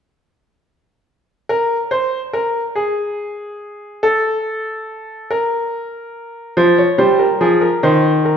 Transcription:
1.49 1.76 A#4 medium
1.91 2.18 C5 medium
2.33 2.60 A#4 medium
2.75 4.00 G#4 medium
4.03 5.27 A4 medium
5.31 6.53 A#4 medium
6.57 6.83 F3 medium
6.57 6.77 C5 medium
6.78 6.98 C#5 medium
6.98 7.24 G3 medium
6.98 7.19 C5 medium
7.19 7.40 A#4 medium
7.41 7.67 F3 medium
7.41 7.61 G#4 medium
7.61 7.82 A#4 medium
7.83 8.36 D#3 medium
7.83 8.09 C5 medium
8.25 8.36 A#4 medium

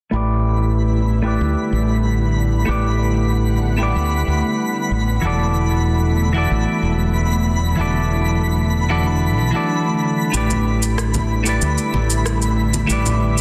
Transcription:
0.11 1.37 A1 medium
0.11 5.20 D3 medium
0.11 5.20 G3 medium
0.11 1.20 A3 medium
0.11 13.41 A3 medium
0.11 12.86 B3 medium
0.11 1.21 E4 medium
0.11 2.66 E4 medium
0.11 1.21 G4 medium
0.11 1.22 B4 medium
0.11 13.41 B5 medium
0.16 1.23 D5 medium
1.22 2.63 A3 medium
1.22 2.64 E4 medium
1.22 2.64 G4 medium
1.22 2.65 B4 medium
1.28 2.66 D5 medium
1.41 1.54 D2 medium
1.73 2.64 A1 medium
2.65 3.92 A1 medium
2.65 3.75 A3 medium
2.65 3.76 E4 medium
2.65 3.76 G4 medium
2.65 5.21 F#5 medium
2.69 3.77 B4 medium
2.69 3.78 D5 medium
3.77 5.19 A3 medium
3.77 5.19 E4 medium
3.77 5.20 G4 medium
3.81 5.21 B4 medium
3.81 5.21 D5 medium
3.96 4.23 D2 medium
4.28 4.41 D2 medium
4.91 5.19 A1 medium
5.21 6.47 E1 medium
5.21 10.30 D3 medium
5.21 6.31 E3 medium
5.21 10.30 F#3 medium
5.21 6.31 E4 medium
5.21 7.76 E4 medium
5.21 6.32 F#4 medium
5.21 6.33 A4 medium
5.27 6.33 D5 medium
6.33 7.74 E3 medium
6.33 7.75 E4 medium
6.33 7.75 F#4 medium
6.33 7.76 A4 medium
6.38 7.76 D5 medium
6.51 6.65 A1 medium
6.83 7.75 E1 medium
7.76 9.38 E1 medium
7.76 8.85 E3 medium
7.76 10.31 D4 medium
7.76 8.86 E4 medium
7.76 8.87 F#4 medium
7.80 8.87 A4 medium
7.80 8.88 D5 medium
8.89 9.50 E3 medium
8.89 9.51 E4 medium
8.89 9.51 F#4 medium
8.89 9.51 A4 medium
8.89 9.52 D5 medium
9.38 9.52 B1 medium
9.51 10.29 E3 medium
9.51 10.29 E4 medium
9.51 10.30 F#4 medium
9.55 10.31 A4 medium
9.55 10.31 D5 medium
10.32 11.58 A1 medium
10.32 13.41 D3 medium
10.32 13.41 G3 medium
10.32 11.41 A3 medium
10.32 11.42 E4 medium
10.32 13.41 E4 medium
10.32 11.42 G4 medium
10.32 11.43 B4 medium
10.32 cabasa soft
10.37 11.44 D5 medium
10.50 low conga medium
10.50 cabasa soft
10.83 cabasa medium
10.98 cross-stick medium
10.98 cabasa soft
11.14 high conga medium
11.14 low conga medium
11.14 cabasa soft
11.44 12.85 A3 medium
11.44 12.85 E4 medium
11.44 12.86 G4 medium
11.44 12.87 B4 medium
11.44 cabasa medium
11.49 12.87 D5 medium
11.62 11.76 D2 medium
11.62 cabasa soft
11.78 cabasa soft
11.94 12.86 A1 medium
11.94 high conga medium
12.10 cabasa medium
12.26 cross-stick medium
12.26 cabasa medium
12.42 cabasa soft
12.74 high conga medium
12.74 cabasa medium
12.87 13.41 A1 medium
12.87 13.41 A3 medium
12.87 13.41 E4 medium
12.87 13.41 G4 medium
12.87 13.41 B4 medium
12.87 cabasa soft
12.92 13.41 D5 medium
13.06 low conga medium
13.06 cabasa soft

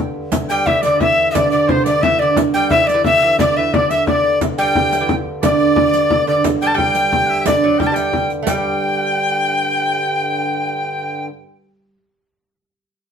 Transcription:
0.00 0.31 G2 medium
0.00 0.31 D3 medium
0.15 frame drum soft
0.32 4.39 G2 medium
0.32 4.39 D3 medium
0.32 riq medium
0.32 frame drum medium
0.49 0.68 G3 medium
0.49 0.65 G5 loud
0.49 0.68 G5 loud
0.49 riq soft
0.49 frame drum soft
0.66 0.84 E3 medium
0.66 0.83 E5 medium
0.66 0.84 E5 medium
0.66 frame drum medium
0.82 1.01 D3 medium
0.82 1.01 D5 medium
0.82 1.00 D5 medium
0.82 riq medium
1.00 1.35 E3 medium
1.00 1.35 E5 medium
1.00 1.29 E5 loud
1.00 riq soft
1.00 frame drum medium
1.18 frame drum soft
1.31 1.50 D5 medium
1.31 1.51 D5 loud
1.31 1.36 E5 medium
1.35 1.51 D3 medium
1.35 riq medium
1.35 frame drum medium
1.51 1.70 D3 medium
1.51 1.70 D5 medium
1.51 1.71 D5 medium
1.51 riq soft
1.51 frame drum soft
1.68 1.87 C3 medium
1.68 1.85 C5 medium
1.68 1.86 C5 loud
1.68 frame drum medium
1.84 2.04 D3 medium
1.84 2.03 D5 medium
1.84 2.05 D5 loud
1.84 riq medium
2.02 2.21 E3 medium
2.02 2.21 E5 medium
2.02 2.21 E5 loud
2.02 riq soft
2.02 frame drum medium
2.19 2.37 D3 medium
2.19 2.37 D5 loud
2.19 2.37 D5 medium
2.19 frame drum soft
2.36 riq medium
2.36 frame drum medium
2.54 2.72 G3 medium
2.54 2.70 G5 loud
2.54 2.73 G5 loud
2.54 riq soft
2.54 frame drum soft
2.70 2.82 E3 medium
2.70 2.89 E5 loud
2.70 2.90 E5 medium
2.70 frame drum medium
2.83 2.93 E3 medium
2.83 3.04 D5 loud
2.88 3.05 D5 medium
2.88 riq medium
2.94 3.05 E3 medium
3.04 3.21 E3 medium
3.04 3.37 E5 loud
3.04 3.37 E5 medium
3.04 riq soft
3.04 frame drum medium
3.22 3.40 E3 medium
3.22 frame drum soft
3.39 3.57 D3 medium
3.39 3.58 D5 medium
3.39 3.55 D5 medium
3.39 riq medium
3.39 frame drum medium
3.57 3.74 E3 medium
3.57 3.75 E5 medium
3.57 3.76 E5 medium
3.74 4.07 D3 medium
3.74 3.90 D5 loud
3.74 3.92 D5 medium
3.74 riq soft
3.74 frame drum medium
3.90 4.07 E5 medium
3.90 4.06 E5 loud
3.90 riq medium
4.07 4.40 D3 medium
4.07 4.39 D5 loud
4.07 4.39 D5 medium
4.07 frame drum medium
4.41 8.46 G2 medium
4.41 8.46 D3 medium
4.41 riq medium
4.41 frame drum medium
4.58 5.03 G3 loud
4.58 5.15 G5 loud
4.58 riq soft
4.58 frame drum soft
4.75 frame drum medium
4.93 riq medium
5.01 5.17 E3 medium
5.09 riq soft
5.09 frame drum medium
5.26 frame drum soft
5.42 6.26 D3 medium
5.42 6.23 D5 medium
5.42 6.24 D5 loud
5.42 riq medium
5.42 frame drum medium
5.60 riq soft
5.60 frame drum soft
5.76 frame drum medium
5.94 riq medium
6.10 riq soft
6.10 frame drum medium
6.27 6.43 D3 medium
6.27 6.44 D5 medium
6.27 frame drum soft
6.44 riq medium
6.44 frame drum medium
6.61 6.73 G3 medium
6.61 6.73 G5 medium
6.61 6.68 G5 loud
6.61 riq soft
6.61 frame drum soft
6.67 6.77 A5 medium
6.74 7.48 G3 medium
6.74 7.28 G5 medium
6.74 7.46 G5 loud
6.74 frame drum medium
6.95 riq medium
7.12 riq soft
7.12 frame drum medium
7.26 7.40 E5 medium
7.26 7.31 F#5 medium
7.26 frame drum soft
7.41 7.48 E5 medium
7.46 7.64 D3 medium
7.46 7.80 D5 medium
7.46 7.78 D5 medium
7.46 riq medium
7.46 frame drum medium
7.64 7.79 F#3 medium
7.79 7.91 G3 medium
7.79 7.92 G5 medium
7.79 7.88 G5 medium
7.79 frame drum medium
7.87 7.96 A5 medium
7.92 8.28 G3 medium
7.92 8.28 G5 medium
7.92 8.31 G5 medium
7.96 riq medium
8.13 frame drum medium
8.30 riq soft
8.43 8.48 A3 medium
8.47 11.29 G2 medium
8.47 11.29 D3 medium
8.47 11.97 G3 loud
8.47 11.26 G5 loud
8.47 11.26 G5 medium
8.47 riq loud
8.47 frame drum medium

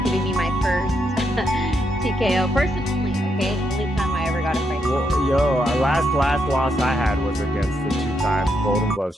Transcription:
0.00 1.72 G2 medium
0.00 3.94 G3 medium
0.00 3.94 B3 medium
0.00 0.33 C#4 soft
0.00 3.94 F#4 medium
0.00 0.38 B5 medium
0.05 0.30 G1 medium
0.05 1.17 F#4 medium
0.05 snare loud
0.05 closed hi-hat medium
0.33 0.58 G1 medium
0.33 0.88 C#4 medium
0.33 0.64 C#6 medium
0.33 closed hi-hat soft
0.61 0.91 G1 medium
0.61 2.84 B3 soft
0.61 1.42 A5 medium
0.61 kick medium
0.61 closed hi-hat medium
0.89 1.14 G2 medium
0.89 1.45 C#4 medium
0.89 kick medium
0.89 closed hi-hat soft
1.17 1.42 G1 medium
1.17 1.74 F#4 medium
1.17 snare medium
1.17 closed hi-hat medium
1.44 1.70 F#1 medium
1.44 2.01 C#4 medium
1.44 3.67 A5 medium
1.44 closed hi-hat soft
1.73 1.98 G1 loud
1.73 3.98 G2 medium
1.73 2.29 F#4 soft
1.73 kick loud
1.73 closed hi-hat medium
2.01 2.26 G1 medium
2.01 2.57 C#4 medium
2.01 closed hi-hat soft
2.29 2.54 G1 medium
2.29 3.40 F#4 medium
2.29 snare loud
2.29 closed hi-hat medium
2.57 2.82 G1 medium
2.57 3.13 C#4 medium
2.57 kick medium
2.57 closed hi-hat soft
2.85 3.10 G1 medium
2.85 4.03 B3 medium
2.85 closed hi-hat medium
3.14 3.38 G2 medium
3.14 3.69 C#4 medium
3.14 closed hi-hat soft
3.41 3.66 G1 medium
3.41 3.98 F#4 medium
3.41 snare medium
3.41 closed hi-hat medium
3.70 3.95 C#2 medium
3.70 4.25 C#4 medium
3.70 closed hi-hat soft
3.97 4.22 D2 medium
3.97 6.21 D3 medium
3.97 8.43 D3 medium
3.97 8.97 A3 medium
3.97 8.97 C#4 medium
3.97 8.43 E4 medium
3.97 8.43 F#4 medium
3.97 4.52 F#4 medium
3.97 4.85 C#6 medium
3.97 kick loud
3.97 closed hi-hat medium
4.25 4.51 D2 medium
4.25 4.81 C#4 medium
4.25 closed hi-hat soft
4.53 4.79 D2 medium
4.53 5.65 F#4 medium
4.53 snare loud
4.53 closed hi-hat medium
4.82 5.07 D2 medium
4.82 5.38 C#4 soft
4.82 5.12 D6 medium
4.82 closed hi-hat soft
5.10 5.35 D2 medium
5.10 7.34 A3 soft
5.10 5.96 C#6 medium
5.10 kick medium
5.10 closed hi-hat medium
5.38 5.63 D3 medium
5.38 5.93 C#4 medium
5.38 kick medium
5.38 closed hi-hat soft
5.66 5.91 D2 medium
5.66 6.22 F#4 medium
5.66 snare medium
5.66 closed hi-hat soft
5.94 6.19 C#2 medium
5.94 6.50 C#4 medium
5.94 8.26 C#6 medium
5.94 closed hi-hat soft
6.22 6.47 D2 medium
6.22 8.46 D3 medium
6.22 6.77 F#4 medium
6.22 kick loud
6.22 closed hi-hat medium
6.50 6.74 D2 medium
6.50 7.06 C#4 soft
6.50 closed hi-hat soft
6.78 7.03 D2 loud
6.78 7.89 F#4 medium
6.78 snare loud
6.78 closed hi-hat medium
7.06 7.31 D2 medium
7.06 7.62 C#4 medium
7.06 kick medium
7.06 closed hi-hat soft
7.34 7.64 D2 medium
7.34 8.97 A3 medium
7.34 closed hi-hat medium
7.62 7.87 D3 medium
7.62 8.17 C#4 medium
7.62 kick medium
7.62 closed hi-hat soft
7.90 8.15 D2 medium
7.90 8.46 F#4 medium
7.90 snare medium
7.90 closed hi-hat medium
8.18 8.47 G1 medium
8.18 8.75 C#4 medium
8.18 8.48 A5 medium
8.18 closed hi-hat soft
8.45 8.71 A1 loud
8.45 8.97 A2 medium
8.45 8.97 G3 medium
8.45 8.97 B4 medium
8.45 8.90 B5 medium
8.45 kick loud
8.45 closed hi-hat medium
8.75 8.97 A1 medium
8.75 8.97 C#4 soft
8.75 closed hi-hat soft
8.90 8.97 D6 medium

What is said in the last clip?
giving me my first TKO, first and only. Okay, only time I ever got a fight. Well, yo, uh, last last loss I had was against the two time Golden Gloves